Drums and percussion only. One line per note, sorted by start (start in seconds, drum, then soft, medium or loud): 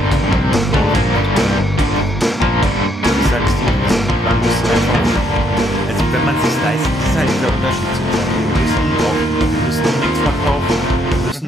0.12 kick loud
0.12 crash medium
0.33 kick loud
0.53 snare loud
0.53 crash medium
0.74 kick loud
0.95 kick loud
0.95 crash medium
1.36 snare loud
1.36 crash medium
1.79 kick loud
1.79 crash medium
2.21 snare loud
2.21 crash medium
2.42 kick loud
2.63 kick loud
2.63 crash medium
3.04 snare loud
3.04 crash medium
3.26 kick loud
3.47 kick loud
3.47 crash medium
3.68 kick loud
3.89 snare loud
3.89 crash medium
4.10 kick loud
4.31 kick medium
4.42 snare medium
4.63 snare medium
4.74 snare medium
4.95 floor tom medium
5.06 snare medium
5.15 kick loud
5.15 open hi-hat soft
5.36 kick medium
5.57 snare loud
5.57 open hi-hat medium
5.99 kick medium
5.99 open hi-hat soft
6.42 snare medium
6.42 open hi-hat soft
6.85 kick medium
6.85 open hi-hat soft
7.06 kick medium
7.27 snare loud
7.27 open hi-hat soft
7.49 kick loud
7.70 open hi-hat medium
8.13 snare loud
8.13 open hi-hat medium
8.55 kick loud
8.55 open hi-hat medium
8.77 kick medium
8.98 snare loud
8.98 open hi-hat medium
9.41 kick loud
9.41 open hi-hat medium
9.84 snare loud
9.84 open hi-hat soft
10.26 kick loud
10.26 open hi-hat soft
10.47 kick medium
10.68 snare loud
10.68 open hi-hat medium
10.90 kick medium
11.12 kick loud
11.12 open hi-hat soft